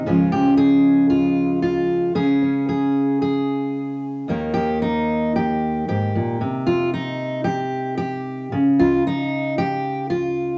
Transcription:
0.06 2.13 C#3 medium
0.06 2.13 F3 soft
0.06 4.29 G#3 medium
0.06 2.14 C#4 soft
0.06 0.32 F4 soft
0.32 0.57 G4 loud
0.57 1.09 G#4 loud
1.10 1.61 F4 medium
1.62 2.15 F4 medium
2.15 4.25 C#3 medium
2.15 2.68 G#4 medium
2.42 4.25 C#4 soft
2.69 3.21 G#4 medium
3.22 4.28 G#4 medium
4.28 5.88 D#2 medium
4.28 8.52 D#3 soft
4.28 6.38 A#3 soft
4.28 4.53 G4 soft
4.54 4.81 G4 loud
4.82 5.35 D#4 medium
5.36 5.87 G4 medium
5.88 6.14 G#2 medium
5.88 6.41 G4 medium
6.15 6.40 A#2 medium
6.41 8.49 C3 medium
6.67 6.93 F4 medium
6.94 7.44 D#4 medium
7.44 7.96 G4 loud
7.98 8.51 G4 medium
8.52 10.57 C#3 medium
8.79 9.05 F4 medium
9.07 9.58 D#4 medium
9.58 10.10 G4 loud
10.10 10.57 F4 medium

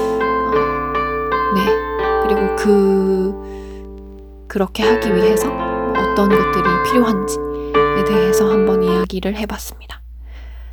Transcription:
0.00 0.54 A2 medium
0.00 0.75 F3 soft
0.00 0.93 A3 soft
0.00 1.11 C4 soft
0.00 1.29 F4 soft
0.00 1.27 A4 medium
0.20 1.31 C5 medium
0.52 2.72 D3 medium
0.52 0.94 D5 medium
0.94 2.79 D5 medium
1.32 1.58 C5 medium
1.59 3.57 C5 medium
1.67 3.86 A4 medium
1.99 4.12 G3 medium
2.03 4.39 G4 medium
2.36 3.78 D4 soft
4.82 6.29 A2 medium
4.87 7.06 A4 medium
5.02 6.49 F3 soft
5.22 6.68 A3 medium
5.40 6.86 C4 soft
5.59 7.04 F4 soft
5.95 6.65 C5 medium
6.30 7.73 D3 medium
6.30 7.74 D5 loud
6.65 8.63 C5 medium
7.74 9.04 D3 medium
7.74 8.89 D5 loud
8.13 9.04 A3 medium
8.51 9.04 D4 medium
8.87 9.04 F4 medium
8.87 9.04 C#5 loud

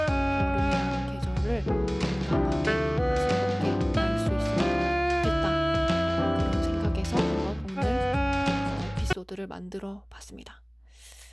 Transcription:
0.00 0.10 D#4 loud
0.08 0.69 F#1 loud
0.08 1.37 C#4 loud
0.08 kick loud
0.08 ride medium
0.40 kick loud
0.58 kick medium
0.58 ride medium
0.71 1.33 B1 medium
0.71 snare loud
0.71 hi-hat pedal soft
0.71 ride medium
0.92 snare soft
1.23 kick medium
1.23 ride medium
1.37 1.98 C#2 medium
1.37 kick loud
1.37 ride medium
1.66 2.32 F#3 medium
1.66 2.32 A3 medium
1.66 2.33 B3 medium
1.66 2.32 E4 medium
1.66 kick medium
1.70 2.34 G#4 medium
1.88 ride medium
2.00 2.31 C#2 loud
2.00 snare loud
2.00 hi-hat pedal soft
2.00 ride medium
2.21 snare soft
2.31 3.26 D2 medium
2.31 3.43 C3 medium
2.31 3.42 F3 loud
2.31 3.43 D4 medium
2.31 3.44 E4 medium
2.31 3.44 G4 loud
2.31 kick loud
2.52 ride medium
2.65 3.00 A3 loud
2.65 ride medium
2.98 3.63 B3 loud
2.98 kick loud
3.16 ride medium
3.29 3.91 G2 medium
3.29 snare loud
3.29 hi-hat pedal soft
3.29 ride medium
3.49 snare soft
3.59 3.68 E3 medium
3.59 4.53 C4 medium
3.59 4.53 D4 medium
3.59 4.54 E4 medium
3.59 snare soft
3.64 4.55 F3 medium
3.64 4.54 G4 medium
3.81 kick medium
3.81 ride medium
3.94 4.56 A2 loud
3.94 4.30 E4 loud
3.94 kick loud
3.94 ride medium
4.26 4.62 D4 medium
4.26 kick loud
4.45 ride medium
4.56 5.20 C#2 medium
4.56 4.82 F3 medium
4.56 4.82 C4 medium
4.56 4.83 D4 medium
4.56 4.83 E4 medium
4.56 5.26 F4 loud
4.56 snare loud
4.56 hi-hat pedal medium
4.56 ride medium
4.60 4.84 G4 medium
4.79 snare soft
5.10 ride medium
5.23 5.85 D2 loud
5.23 7.17 E4 loud
5.23 kick medium
5.23 ride medium
5.74 kick medium
5.74 ride medium
5.88 6.49 F2 medium
5.88 snare loud
5.88 hi-hat pedal soft
5.88 ride medium
6.08 snare soft
6.18 7.10 E3 medium
6.18 7.11 C4 medium
6.18 7.11 D4 medium
6.18 7.12 E4 medium
6.18 7.12 G4 medium
6.39 kick medium
6.39 ride medium
6.53 7.14 E2 medium
6.53 kick loud
6.53 ride medium
6.85 kick loud
7.04 ride medium
7.14 7.66 D2 medium
7.14 7.40 F3 medium
7.14 7.40 C4 medium
7.14 7.41 D4 medium
7.14 7.41 E4 medium
7.14 7.42 A4 loud
7.14 hi-hat pedal soft
7.14 ride medium
7.19 snare loud
7.38 snare soft
7.68 ride medium
7.76 7.84 C#4 medium
7.81 8.43 F#1 loud
7.81 8.15 B3 medium
7.81 kick loud
7.81 ride medium
7.81 shaker medium
8.00 high conga soft
8.00 shaker soft
8.14 8.78 C#4 loud
8.14 kick loud
8.14 low conga medium
8.14 shaker soft
8.33 ride medium
8.33 shaker soft
8.46 9.07 G#1 medium
8.46 snare loud
8.46 hi-hat pedal soft
8.46 ride medium
8.46 shaker medium
8.65 snare soft
8.65 shaker soft
8.77 snare soft
8.77 low conga medium
8.77 shaker soft
8.96 kick medium
8.96 ride medium
8.96 shaker soft
9.10 shaker medium

